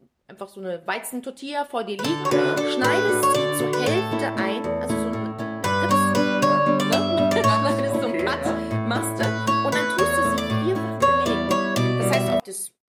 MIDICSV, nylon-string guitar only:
0, 0, Header, 1, 2, 480
1, 0, Start_track
1, 0, Key_signature, 2, "major"
1, 0, Tempo, 511073
1, 240, Time_signature, 7, 3, 24, 8
1, 11644, End_track
2, 0, Start_track
2, 0, Title_t, "Nylon-string guitar"
2, 0, Program_c, 0, 24
2, 1918, Note_on_c, 0, 50, 64
2, 2173, Note_on_c, 0, 62, 42
2, 2173, Note_on_c, 0, 66, 41
2, 2176, Note_on_c, 0, 69, 52
2, 2389, Note_off_c, 0, 50, 0
2, 2396, Note_off_c, 0, 62, 0
2, 2398, Note_off_c, 0, 66, 0
2, 2399, Note_off_c, 0, 69, 0
2, 2406, Note_on_c, 0, 62, 45
2, 2409, Note_on_c, 0, 66, 45
2, 2413, Note_on_c, 0, 69, 54
2, 2644, Note_on_c, 0, 45, 69
2, 2793, Note_off_c, 0, 62, 0
2, 2794, Note_off_c, 0, 66, 0
2, 2795, Note_off_c, 0, 69, 0
2, 2893, Note_on_c, 0, 62, 48
2, 2898, Note_on_c, 0, 66, 43
2, 2901, Note_on_c, 0, 69, 50
2, 3114, Note_off_c, 0, 45, 0
2, 3149, Note_on_c, 0, 50, 59
2, 3278, Note_off_c, 0, 62, 0
2, 3280, Note_off_c, 0, 66, 0
2, 3280, Note_off_c, 0, 69, 0
2, 3371, Note_on_c, 0, 62, 46
2, 3379, Note_on_c, 0, 66, 42
2, 3380, Note_on_c, 0, 69, 47
2, 3564, Note_off_c, 0, 62, 0
2, 3568, Note_off_c, 0, 66, 0
2, 3568, Note_off_c, 0, 69, 0
2, 3607, Note_off_c, 0, 50, 0
2, 3629, Note_on_c, 0, 45, 71
2, 3862, Note_on_c, 0, 57, 47
2, 3869, Note_on_c, 0, 61, 46
2, 3874, Note_on_c, 0, 64, 47
2, 4087, Note_off_c, 0, 45, 0
2, 4094, Note_off_c, 0, 57, 0
2, 4095, Note_off_c, 0, 61, 0
2, 4103, Note_off_c, 0, 64, 0
2, 4104, Note_on_c, 0, 57, 46
2, 4107, Note_on_c, 0, 61, 44
2, 4115, Note_on_c, 0, 64, 52
2, 4358, Note_on_c, 0, 40, 61
2, 4485, Note_off_c, 0, 57, 0
2, 4486, Note_off_c, 0, 61, 0
2, 4491, Note_off_c, 0, 64, 0
2, 4592, Note_on_c, 0, 61, 44
2, 4593, Note_on_c, 0, 57, 48
2, 4600, Note_on_c, 0, 64, 56
2, 4813, Note_off_c, 0, 40, 0
2, 4820, Note_on_c, 0, 45, 58
2, 4969, Note_off_c, 0, 61, 0
2, 4970, Note_off_c, 0, 57, 0
2, 4974, Note_off_c, 0, 64, 0
2, 5057, Note_on_c, 0, 57, 48
2, 5064, Note_on_c, 0, 61, 39
2, 5070, Note_on_c, 0, 64, 52
2, 5249, Note_off_c, 0, 57, 0
2, 5251, Note_off_c, 0, 61, 0
2, 5256, Note_off_c, 0, 64, 0
2, 5284, Note_off_c, 0, 45, 0
2, 5294, Note_on_c, 0, 43, 70
2, 5529, Note_on_c, 0, 55, 43
2, 5533, Note_on_c, 0, 62, 51
2, 5534, Note_on_c, 0, 59, 43
2, 5761, Note_off_c, 0, 43, 0
2, 5769, Note_off_c, 0, 55, 0
2, 5775, Note_off_c, 0, 62, 0
2, 5776, Note_off_c, 0, 59, 0
2, 5780, Note_on_c, 0, 55, 47
2, 5787, Note_on_c, 0, 59, 43
2, 5788, Note_on_c, 0, 62, 58
2, 6027, Note_on_c, 0, 50, 67
2, 6163, Note_off_c, 0, 55, 0
2, 6167, Note_off_c, 0, 59, 0
2, 6167, Note_off_c, 0, 62, 0
2, 6256, Note_on_c, 0, 55, 47
2, 6260, Note_on_c, 0, 59, 43
2, 6260, Note_on_c, 0, 62, 54
2, 6488, Note_off_c, 0, 50, 0
2, 6497, Note_on_c, 0, 43, 57
2, 6640, Note_off_c, 0, 55, 0
2, 6641, Note_off_c, 0, 59, 0
2, 6643, Note_off_c, 0, 62, 0
2, 6744, Note_on_c, 0, 55, 48
2, 6751, Note_on_c, 0, 59, 39
2, 6751, Note_on_c, 0, 62, 46
2, 6933, Note_off_c, 0, 55, 0
2, 6937, Note_off_c, 0, 59, 0
2, 6937, Note_off_c, 0, 62, 0
2, 6962, Note_off_c, 0, 43, 0
2, 6984, Note_on_c, 0, 45, 65
2, 7220, Note_on_c, 0, 57, 47
2, 7226, Note_on_c, 0, 61, 42
2, 7230, Note_on_c, 0, 64, 54
2, 7444, Note_off_c, 0, 57, 0
2, 7444, Note_off_c, 0, 64, 0
2, 7445, Note_off_c, 0, 45, 0
2, 7446, Note_off_c, 0, 61, 0
2, 7453, Note_on_c, 0, 57, 46
2, 7458, Note_on_c, 0, 61, 42
2, 7459, Note_on_c, 0, 64, 47
2, 7694, Note_on_c, 0, 40, 63
2, 7839, Note_off_c, 0, 57, 0
2, 7839, Note_off_c, 0, 64, 0
2, 7840, Note_off_c, 0, 61, 0
2, 7936, Note_on_c, 0, 57, 41
2, 7941, Note_on_c, 0, 61, 41
2, 7945, Note_on_c, 0, 64, 54
2, 8160, Note_off_c, 0, 40, 0
2, 8178, Note_on_c, 0, 45, 59
2, 8320, Note_off_c, 0, 57, 0
2, 8321, Note_off_c, 0, 61, 0
2, 8324, Note_off_c, 0, 64, 0
2, 8403, Note_on_c, 0, 57, 41
2, 8408, Note_on_c, 0, 61, 35
2, 8412, Note_on_c, 0, 64, 49
2, 8630, Note_off_c, 0, 45, 0
2, 8642, Note_on_c, 0, 45, 64
2, 8791, Note_off_c, 0, 57, 0
2, 8794, Note_off_c, 0, 61, 0
2, 8796, Note_off_c, 0, 64, 0
2, 8889, Note_on_c, 0, 57, 50
2, 8899, Note_on_c, 0, 61, 42
2, 8904, Note_on_c, 0, 64, 49
2, 9112, Note_off_c, 0, 45, 0
2, 9125, Note_off_c, 0, 57, 0
2, 9128, Note_off_c, 0, 61, 0
2, 9132, Note_off_c, 0, 64, 0
2, 9136, Note_on_c, 0, 57, 50
2, 9142, Note_on_c, 0, 61, 42
2, 9143, Note_on_c, 0, 64, 50
2, 9375, Note_on_c, 0, 40, 63
2, 9517, Note_off_c, 0, 57, 0
2, 9519, Note_off_c, 0, 61, 0
2, 9522, Note_off_c, 0, 64, 0
2, 9619, Note_on_c, 0, 57, 42
2, 9624, Note_on_c, 0, 61, 40
2, 9634, Note_on_c, 0, 64, 46
2, 9837, Note_off_c, 0, 40, 0
2, 9859, Note_on_c, 0, 45, 67
2, 9998, Note_off_c, 0, 57, 0
2, 10001, Note_off_c, 0, 61, 0
2, 10007, Note_off_c, 0, 64, 0
2, 10096, Note_on_c, 0, 57, 45
2, 10100, Note_on_c, 0, 61, 44
2, 10105, Note_on_c, 0, 64, 51
2, 10284, Note_off_c, 0, 57, 0
2, 10286, Note_off_c, 0, 61, 0
2, 10290, Note_off_c, 0, 64, 0
2, 10318, Note_off_c, 0, 45, 0
2, 10334, Note_on_c, 0, 40, 69
2, 10568, Note_on_c, 0, 55, 47
2, 10572, Note_on_c, 0, 59, 42
2, 10579, Note_on_c, 0, 64, 55
2, 10778, Note_off_c, 0, 55, 0
2, 10786, Note_off_c, 0, 59, 0
2, 10789, Note_off_c, 0, 64, 0
2, 10789, Note_on_c, 0, 55, 51
2, 10794, Note_off_c, 0, 40, 0
2, 10796, Note_on_c, 0, 59, 43
2, 10802, Note_on_c, 0, 64, 53
2, 11048, Note_on_c, 0, 47, 70
2, 11177, Note_off_c, 0, 55, 0
2, 11182, Note_off_c, 0, 59, 0
2, 11184, Note_off_c, 0, 64, 0
2, 11278, Note_on_c, 0, 59, 44
2, 11283, Note_on_c, 0, 55, 50
2, 11289, Note_on_c, 0, 64, 49
2, 11508, Note_off_c, 0, 47, 0
2, 11519, Note_on_c, 0, 40, 65
2, 11644, Note_off_c, 0, 40, 0
2, 11644, Note_off_c, 0, 55, 0
2, 11644, Note_off_c, 0, 59, 0
2, 11644, Note_off_c, 0, 64, 0
2, 11644, End_track
0, 0, End_of_file